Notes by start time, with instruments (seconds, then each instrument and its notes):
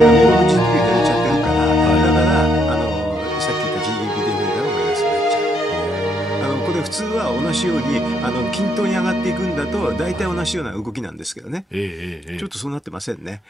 Already playing: double bass section D#2, cello section A#3, bassoon A#3, viola section A#4, french horn section A#4, violin section D#5 F#5 A#5, clarinet D#5, oboe F#5, flute A#5
0.26 cello section F#3, french horn section F#4, viola section F#4
0.56 double bass section A#1, cello section F3, bassoon A#3, viola section F4, french horn section F4, violin section D5 G#5 A#5, clarinet D5, oboe G#5, flute A#5
0.85 cello section F#3, viola section F#4, french horn section F#4
0.98 cello section D#3, french horn section D#4, viola section D#4
1.11 cello section F3, french horn section F4, viola section F4
1.29 cello section D3, french horn section D4, viola section D4
1.40 double bass section D#2, cello section D#3, bassoon A#3, french horn section D#4, viola section D#4, violin section D#5 F#5 A#5, oboe F#5, flute A#5
1.45 clarinet D#5
2.30 bassoon A#3
2.59 bassoon C#4
2.89 bassoon D#4
3.11 violin section F5
3.17 viola section D#3, violin section F#4 A#4 D#5, cello section F#4
3.46 violin section F#4 A#4
3.76 violin section F#4 A#4 F#5
4.05 viola section D#3, violin section F#4 A#4 G#5, cello section G#4
4.35 violin section F#4 A#4
4.65 violin section F#4 A#4 F#5
4.95 viola section D#3, violin section G#4 A#4 F5
5.26 violin section G#4 A#4
5.59 violin section G#4 A#4 D#5
5.91 viola section D#3, violin section G#4 A#4 D5, cello section A#4
6.26 violin section G#4 A#4
6.60 violin section G#4 A#4
6.96 cello section D#2, viola section F#3 F#4, violin section A#4 D#5